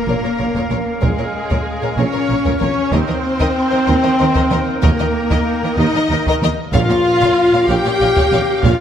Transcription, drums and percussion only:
0.54 taiko medium
1.03 taiko medium
1.51 taiko medium
2.45 taiko medium
2.61 taiko mid medium
2.92 taiko medium
3.40 taiko medium
4.35 taiko medium
4.51 taiko mid medium
4.83 taiko loud
5.31 taiko medium
6.26 taiko medium
6.42 taiko mid medium
6.74 taiko medium
7.22 taiko medium
8.17 taiko medium
8.32 taiko mid medium
8.63 taiko medium

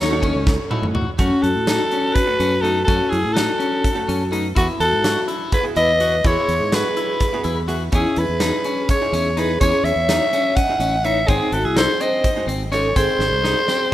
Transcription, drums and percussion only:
0.23 kick medium
0.23 ride medium
0.47 kick loud
0.47 snare medium
0.71 high tom medium
0.83 mid tom medium
0.95 mid tom medium
1.19 kick loud
1.19 closed hi-hat medium
1.44 closed hi-hat medium
1.67 snare loud
1.67 closed hi-hat medium
1.91 closed hi-hat medium
2.16 kick loud
2.16 closed hi-hat medium
2.40 closed hi-hat medium
2.65 closed hi-hat soft
2.88 kick medium
2.88 closed hi-hat medium
3.13 closed hi-hat medium
3.37 snare loud
3.37 closed hi-hat medium
3.60 closed hi-hat medium
3.84 kick loud
3.84 closed hi-hat medium
4.09 closed hi-hat medium
4.33 closed hi-hat medium
4.56 kick loud
4.56 closed hi-hat medium
4.81 closed hi-hat medium
5.04 snare loud
5.04 closed hi-hat medium
5.28 closed hi-hat medium
5.52 kick loud
5.52 closed hi-hat medium
5.76 closed hi-hat medium
6.00 closed hi-hat medium
6.24 kick loud
6.24 closed hi-hat medium
6.49 closed hi-hat medium
6.72 snare loud
6.72 closed hi-hat medium
6.97 closed hi-hat medium
7.20 kick loud
7.20 snare soft
7.20 closed hi-hat medium
7.44 closed hi-hat medium
7.68 snare soft
7.68 closed hi-hat medium
7.92 kick loud
7.92 closed hi-hat medium
8.16 closed hi-hat medium
8.40 snare loud
8.40 closed hi-hat medium
8.64 closed hi-hat medium
8.89 kick loud
8.89 closed hi-hat medium
9.14 closed hi-hat medium
9.37 snare soft
9.37 closed hi-hat medium
9.61 kick loud
9.61 closed hi-hat medium
9.85 closed hi-hat medium
10.09 snare loud
10.09 closed hi-hat medium
10.33 snare soft
10.33 closed hi-hat medium
10.57 kick loud
10.57 closed hi-hat medium
10.80 closed hi-hat medium
11.04 closed hi-hat medium
11.28 kick loud
11.28 closed hi-hat medium
11.52 closed hi-hat medium
11.77 snare loud
11.77 closed hi-hat medium
12.01 closed hi-hat medium
12.24 kick loud
12.24 closed hi-hat medium
12.49 closed hi-hat medium
12.72 snare soft
12.72 closed hi-hat medium
12.96 kick loud
12.96 closed hi-hat medium
13.20 snare medium
13.45 snare medium
13.68 snare medium

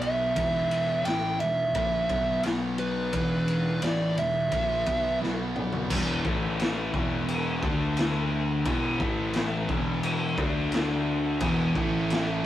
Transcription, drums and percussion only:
0.02 ride medium
0.36 kick loud
0.36 ride loud
0.71 ride medium
1.05 snare loud
1.05 ride loud
1.40 ride medium
1.75 kick loud
1.75 ride medium
2.10 kick loud
2.10 ride medium
2.43 snare loud
2.43 ride medium
2.78 ride medium
3.13 kick loud
3.13 ride loud
3.48 ride medium
3.82 snare loud
3.82 ride loud
4.18 ride medium
4.52 kick loud
4.52 ride medium
4.86 kick loud
4.86 ride medium
5.24 snare medium
5.56 mid tom medium
5.73 floor tom medium
5.90 kick loud
5.90 crash loud
5.90 crash medium
6.25 kick loud
6.59 snare loud
6.59 crash medium
6.94 kick loud
7.28 crash medium
7.63 kick loud
7.97 snare loud
7.97 crash medium
8.65 kick loud
8.65 crash medium
9.00 kick loud
9.33 snare loud
9.33 crash medium
9.69 kick loud
10.03 crash medium
10.38 kick loud
10.72 snare loud
10.72 crash medium
11.40 kick loud
11.40 crash medium
11.75 kick loud
12.10 snare loud
12.10 crash medium

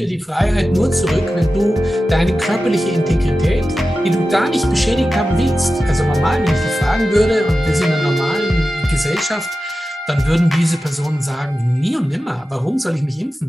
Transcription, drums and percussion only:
0.41 kick loud
0.41 cabasa soft
0.75 cabasa medium
0.93 cabasa soft
1.08 clap loud
1.08 cabasa soft
1.42 kick loud
1.42 cabasa medium
1.60 cabasa soft
1.76 cabasa soft
2.09 kick medium
2.09 cabasa medium
2.27 cabasa soft
2.43 clap loud
2.43 cabasa soft
2.77 cabasa medium
2.95 cabasa soft
3.11 kick loud
3.11 cabasa soft
3.44 kick loud
3.44 cabasa medium
3.62 cabasa soft
3.78 clap loud
3.78 cabasa soft
4.12 cabasa medium
4.30 cabasa soft
4.46 cabasa soft
4.79 kick medium
4.79 cabasa medium
4.97 cabasa soft
5.13 clap loud
5.13 cabasa soft
5.47 cabasa medium
5.65 cabasa soft
5.80 kick loud
5.80 cabasa soft
6.14 cabasa medium
6.32 cabasa soft
6.48 clap loud
6.48 cabasa soft
6.81 kick loud
6.81 cabasa medium
6.99 cabasa soft
7.15 cabasa soft
7.49 kick loud
7.49 cabasa medium
7.67 cabasa soft
7.83 clap medium
7.83 cabasa soft
8.17 cabasa medium
8.35 cabasa soft
8.50 kick loud
8.50 cabasa soft
8.84 kick loud
8.84 cabasa medium
9.02 cabasa soft
9.18 clap loud
9.18 cabasa soft
9.52 cabasa medium
9.70 cabasa soft
9.86 cabasa soft
10.19 kick medium
10.19 cabasa medium
10.37 cabasa soft
10.52 clap loud
10.52 cabasa soft
10.86 cabasa medium
11.04 cabasa soft

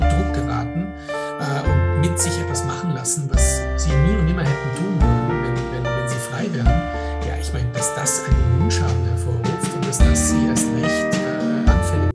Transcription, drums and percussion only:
3.34 kick medium
3.34 ride soft
3.89 cross-stick medium
3.89 ride soft
4.45 cross-stick medium
4.45 ride soft
4.73 ride soft
5.00 kick medium
5.00 ride soft
5.55 cross-stick medium
5.55 ride soft
6.10 cross-stick medium
6.10 ride soft
6.38 ride soft
6.65 kick medium
6.65 ride soft
7.21 cross-stick medium
7.21 ride soft
7.76 cross-stick medium
7.76 ride soft
8.04 ride soft
8.32 kick medium
8.32 ride soft
8.87 cross-stick medium
8.87 ride soft
9.44 snare soft
9.63 snare soft
9.82 snare medium
10.00 kick medium
10.00 crash medium
10.56 snare medium
10.56 ride soft
11.12 snare medium
11.12 ride soft
11.40 ride soft
11.67 kick medium
11.67 ride soft

